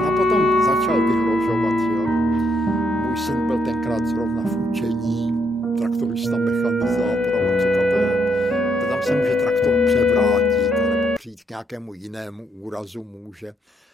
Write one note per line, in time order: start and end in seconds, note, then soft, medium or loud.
0.00 2.03 A#1 soft
0.00 0.89 F#4 medium
0.32 1.23 G#3 soft
0.89 1.83 A#3 soft
0.89 2.07 E4 medium
1.47 2.07 A#2 soft
2.05 4.41 D#2 soft
2.05 5.63 D#4 medium
2.67 3.62 G3 soft
3.27 4.21 A#3 soft
3.85 4.80 A#2 soft
4.44 5.40 G3 soft
5.04 6.00 A#2 soft
5.63 6.59 A#3 soft
6.23 6.82 A#2 soft
6.23 6.84 A#4 soft
6.81 9.00 B1 soft
6.81 8.52 B4 medium
7.39 8.28 F#2 soft
7.95 8.83 G#3 soft
8.50 9.05 B3 soft
8.50 9.05 C#5 medium
9.06 11.17 G#1 soft
9.06 10.73 B4 medium
9.62 10.49 D#2 soft
10.17 11.04 G#3 soft
10.72 11.17 A#3 soft
10.72 11.17 C#5 medium